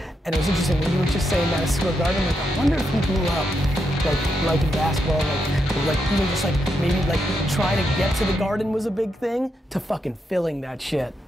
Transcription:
0.33 F#1 F#2 C#3 F#3, kick, ride
0.58 F#1 F#2 C#3, ride
0.72 kick
0.82 F#1 F#2 C#3, ride
0.86 snare
1.07 F#1 F#2 C#3, kick, ride
1.21 kick
1.30 G1 G2 D3 G3, kick, ride
1.55 F#1 F#2 C#3, ride
1.70 kick
1.80 F#1 F#2 C#3, snare, ride
2.05 B1 B2 F#3 B3, kick, ride
2.18 kick
2.29 F#1 F#2 C#3 F#3, kick, ride
2.54 F#1 F#2 C#3, ride
2.67 kick
2.78 F#1 F#2 C#3, snare, ride
3.02 F#1 F#2 C#3, kick, ride
3.16 kick
3.25 G1 G2 D3 G3, kick, ride
3.50 F#1 F#2 C#3, ride
3.64 kick
3.75 F#1 F#2 C#3, snare, ride
4.00 B1 B2 F#3 B3, kick, ride
4.13 kick
4.23 F#1 F#2 C#3 F#3, kick, ride
4.47 F#1 F#2 C#3, ride
4.61 kick
4.73 F#1 F#2 C#3, snare, ride
4.96 F#1 F#2 C#3, kick, ride
5.10 kick
5.20 G1 G2 D3 G3, kick, ride
5.45 F#1 F#2 C#3, ride
5.58 kick
5.69 A1 A2 E3 A3, snare, ride
5.93 C2 C3 G3 C4, kick, ride
6.06 kick
6.17 F#1 F#2 C#3 F#3, kick, ride
6.42 F#1 F#2 C#3, ride
6.55 kick
6.66 F#1 F#2 C#3, snare, ride
6.89 F#1 F#2 C#3, kick, ride
7.03 kick
7.13 G1 G2 D3 G3, kick, snare
7.29 snare
7.38 F#1 F#2 C#3, high tom
7.52 high tom
7.62 A1 A2 E3 A3, mid tom
7.75 mid tom
7.85 C2 C3 G3 C4, floor tom
7.99 floor tom
8.09 F#1 F#2 C#3 F#3, kick, crash

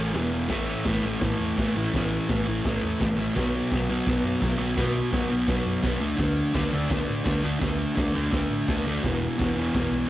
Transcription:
Already playing: A1 A2 E3 A3
0.13 E1 E2 B2 E3, snare, ride, tambourine
0.33 ride
0.49 A1 A2 E3 A3, kick, snare, crash
0.84 A1 A2 E3 A3, kick, snare, crash
1.03 A1 A2 E3 A3
1.20 A1 A2 E3 A3, kick, snare, crash
1.40 E2
1.57 A1 A2 E3 A3, kick, snare, crash
1.75 A1 A2 E3 A3
1.93 A1 A2 E3 A3, kick, snare, crash
2.28 A1 A2 E3 A3, kick, snare, crash
2.47 A1 A2 E3 A3
2.64 A1 A2 E3 A3, kick, snare, crash
2.83 E2
3.00 A1 A2 E3 A3, kick, snare, crash
3.17 A1 A2 E3 A3
3.35 B1 B2 F#3 B3, kick, snare, crash
3.72 B1 B2 F#3 B3, kick, snare, crash
3.88 B1 B2 F#3 B3
4.06 B1 B2 F#3 B3, kick, snare, crash
4.23 F#2
4.41 B1 B2 F#3 B3, kick, snare, crash
4.59 B1 B2 F#3 B3
4.76 B1 B2 F#3 B3, kick, snare, crash
5.11 B1 B2 F#3 B3, kick, snare, crash
5.29 B1 B2 F#3 B3
5.47 B1 B2 F#3 B3, kick, snare, crash
5.65 F#2
5.82 B1 B2 F#3 B3, kick, snare, crash
5.99 D2 D3 A3 D4
6.17 D2 D3 A3 D4, kick, snare, crash
6.28 tambourine
6.37 tambourine
6.45 tambourine
6.53 D2 D3 A3 D4, kick, snare, tambourine, crash
6.72 D2 D3 A3 D4
6.90 D2 D3 A3 D4, kick, snare, tambourine, crash
7.08 A2, tambourine
7.25 D2 D3 A3 D4, kick, snare, tambourine, crash
7.42 D2 D3 A3 D4, tambourine
7.59 D2 D3 A3 D4, kick, snare, crash
7.71 tambourine
7.80 tambourine
7.95 D2 D3 A3 D4, kick, snare, tambourine, crash
8.13 D2 D3 A3 D4
8.31 D2 D3 A3 D4, kick, snare, tambourine, crash
8.50 A2, tambourine
8.67 D2 D3 A3 D4, kick, snare, tambourine, crash
8.85 D2 D3 A3 D4, tambourine
9.03 E1 E2 B2 E3, kick, snare, crash
9.13 tambourine
9.22 tambourine
9.30 tambourine
9.37 E1 E2 B2 E3, kick, tambourine, crash
9.41 snare
9.56 E1 E2 B2 E3
9.74 E1 E2 B2 E3, kick, snare, tambourine, crash
9.91 B1, tambourine

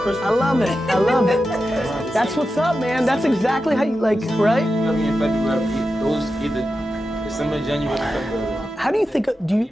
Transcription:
Already playing: A2 A3 C4 E4 B4 D5
0.39 E2
0.66 A4 C5
0.91 A3 C4 E4 G#4 B4
1.45 A2 E4 A4
1.52 A4
1.61 A4
1.67 A4
1.76 A4
1.84 A4
1.92 A4
2.00 A3 C4 E4 A4
2.07 A4
2.15 A4
2.23 A4
2.32 A4
2.41 A4
2.48 A4
2.55 E2 A4
2.64 A4
2.73 A4
2.81 A4
2.89 A4
2.98 A4
3.07 A4
3.13 A3 C4 E4 A4
3.23 A4
3.32 A4
3.41 A4
3.49 A4
3.70 A3 C4 E4
4.12 A2
4.21 E3
4.28 A3 E4 A4
4.38 C4
4.47 E4

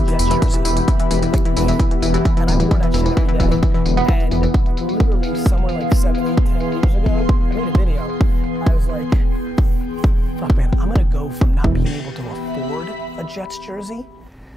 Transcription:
Already playing: E3 B3 G4 E5 B5
0.08 E3, open hi-hat
0.19 E1 E3, open hi-hat, tambourine
0.31 E3, closed hi-hat, tambourine
0.42 E3, kick, closed hi-hat, tambourine
0.54 E3, closed hi-hat
0.65 E1 E3, open hi-hat, tambourine
0.77 E3, closed hi-hat, tambourine
0.88 E3, kick, closed hi-hat, tambourine
1.00 E3, closed hi-hat
1.11 E1 E3, open hi-hat, tambourine
1.22 E3, closed hi-hat, tambourine
1.34 E3, kick, closed hi-hat, tambourine
1.45 E3, closed hi-hat
1.57 E1 E3, open hi-hat, tambourine
1.68 E3, closed hi-hat, tambourine
1.80 E3, kick, closed hi-hat, tambourine
1.91 E3, closed hi-hat
2.02 E1 E3, open hi-hat, tambourine
2.14 E3, closed hi-hat, tambourine
2.25 E3, kick, closed hi-hat, tambourine
2.37 E3, closed hi-hat
2.48 D1 E3, open hi-hat, tambourine
2.60 E3, closed hi-hat, tambourine
2.71 E3, kick, closed hi-hat, tambourine
2.83 E3, closed hi-hat
2.94 E1 E3, open hi-hat, tambourine
3.06 E3, closed hi-hat, tambourine
3.17 E3, kick, closed hi-hat, tambourine
3.29 E3, closed hi-hat
3.40 D1 E3, kick, open hi-hat, tambourine
3.52 E3, closed hi-hat, tambourine
3.63 E3, kick, closed hi-hat, tambourine
3.74 E3, open hi-hat
3.86 E1 D3, open hi-hat, tambourine
3.97 B3, closed hi-hat, tambourine
4.09 E3, kick, closed hi-hat, tambourine
4.20 closed hi-hat
4.31 E1 E3, open hi-hat, tambourine
4.43 E3, closed hi-hat, tambourine
4.54 kick, closed hi-hat, tambourine
4.66 G#4 F5, closed hi-hat
4.77 open hi-hat, tambourine
4.89 closed hi-hat, tambourine
5.00 kick, closed hi-hat, tambourine
5.12 closed hi-hat
5.23 open hi-hat, tambourine
5.35 C6, closed hi-hat, tambourine
5.46 kick, closed hi-hat, tambourine
5.58 closed hi-hat
5.69 open hi-hat, tambourine
5.81 closed hi-hat, tambourine
5.92 kick, closed hi-hat, tambourine
6.03 closed hi-hat
6.15 open hi-hat, tambourine
6.26 closed hi-hat, tambourine
6.37 kick, closed hi-hat, tambourine
6.49 closed hi-hat
6.60 open hi-hat, tambourine
6.72 closed hi-hat, tambourine
6.83 kick, closed hi-hat, tambourine
6.95 closed hi-hat
7.06 kick, open hi-hat, tambourine
7.18 closed hi-hat, tambourine
7.29 kick, closed hi-hat, tambourine
7.41 open hi-hat
7.52 open hi-hat, tambourine
7.64 closed hi-hat, tambourine
7.75 kick, closed hi-hat, tambourine
7.87 closed hi-hat
7.98 open hi-hat, tambourine
8.10 closed hi-hat, tambourine
8.21 kick, tambourine
8.32 closed hi-hat
8.44 open hi-hat, tambourine
8.55 closed hi-hat, tambourine
8.66 kick, closed hi-hat
8.78 closed hi-hat
8.89 open hi-hat, tambourine
8.95 G5
9.01 closed hi-hat, tambourine
9.12 kick, closed hi-hat, tambourine
9.24 closed hi-hat
9.35 open hi-hat, tambourine
9.47 closed hi-hat, tambourine
9.58 kick
9.70 closed hi-hat
9.81 open hi-hat, tambourine
9.93 closed hi-hat, tambourine
10.04 kick
10.16 closed hi-hat
10.27 open hi-hat, tambourine
10.39 closed hi-hat, tambourine
10.50 kick
10.62 closed hi-hat
10.73 kick, open hi-hat, tambourine
10.84 closed hi-hat, tambourine
10.96 kick
11.07 open hi-hat
11.18 open hi-hat, tambourine
11.30 closed hi-hat, tambourine
11.41 kick
11.53 closed hi-hat
11.64 E1 E3 B3, kick, crash
11.71 G4
12.01 E5
12.08 B5

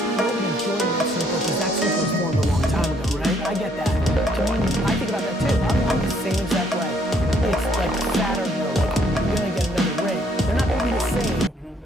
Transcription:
Already playing: G#3 A#3 D4 F4 G#4 A#4 D5 F5, riser
0.18 A#3 A#4, closed hi-hat, low woodblock
0.29 closed hi-hat
0.59 open hi-hat
0.80 G#3 B3 D#4 A#4 B4, closed hi-hat
0.87 B3 F#4
1.00 closed hi-hat, low woodblock
1.21 closed hi-hat
1.31 D#5
1.41 closed hi-hat, open hi-hat
1.48 closed hi-hat
1.61 closed hi-hat
1.82 D#4 D#5, closed hi-hat
1.92 closed hi-hat
2.02 high tom
2.12 high tom
2.33 mid tom
2.43 D#1 F#3 A#3 D#4 A#4, kick, closed hi-hat, crash, sub drop
2.63 closed hi-hat, low woodblock
2.74 D#4 A#4 D#5
2.84 closed hi-hat
3.04 kick, closed hi-hat
3.08 closed hi-hat
3.11 closed hi-hat
3.25 snare, clap, closed hi-hat
3.45 closed hi-hat, low woodblock
3.55 D#4 A#4 D#5, closed hi-hat
3.86 D#2, kick, open hi-hat
4.06 kick, closed hi-hat
4.16 A#1
4.27 closed hi-hat, low woodblock
4.37 D#4 A#4 D#5
4.47 closed hi-hat
4.57 D#1
4.68 closed hi-hat
4.71 closed hi-hat
4.74 closed hi-hat
4.88 snare, clap, closed hi-hat
5.08 closed hi-hat
5.19 D#4 A#4 D#5, snare, closed hi-hat
5.39 D#1
5.49 kick, open hi-hat
5.59 A#1
5.70 D#1, kick, closed hi-hat
5.90 closed hi-hat, low woodblock
6.00 D#4 A#4 D#5
6.10 closed hi-hat
6.31 kick, closed hi-hat
6.34 closed hi-hat
6.38 closed hi-hat
6.51 snare, clap, closed hi-hat
6.72 closed hi-hat, low woodblock
6.82 D#4 A#4 D#5, closed hi-hat
7.12 D#2, kick, open hi-hat
7.33 kick, closed hi-hat
7.43 A#1
7.53 closed hi-hat, low woodblock
7.63 D#4 A#4 D#5
7.74 closed hi-hat
7.84 D#1
7.94 closed hi-hat
7.97 closed hi-hat
8.01 closed hi-hat
8.14 D#1, snare, clap, closed hi-hat
8.35 closed hi-hat
8.45 D#4 A#4 D#5, snare, closed hi-hat
8.76 D#1, kick, open hi-hat
8.86 D#1
8.96 D#1 F#4, kick, closed hi-hat
9.17 closed hi-hat, low woodblock
9.27 D#4 A#4 D#5
9.37 closed hi-hat
9.57 kick, closed hi-hat
9.61 closed hi-hat
9.64 closed hi-hat
9.78 snare, clap, closed hi-hat
9.98 closed hi-hat, low woodblock
10.08 D#4 A#4 D#5, closed hi-hat
10.39 D#2, kick, open hi-hat
10.59 kick, closed hi-hat
10.70 A#1
10.80 closed hi-hat, low woodblock
10.90 D#4 A#4 D#5
11.00 closed hi-hat
11.10 D#1
11.21 closed hi-hat
11.24 closed hi-hat
11.27 closed hi-hat
11.41 snare, clap, closed hi-hat

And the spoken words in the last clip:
nobody's joining that circle because that circle was formed a long time ago, right? I get that. To me, I think about that too. I'm, I'm the same exact way. It's like Saturn though, like you're gonna get another ring. They're not gonna be the same.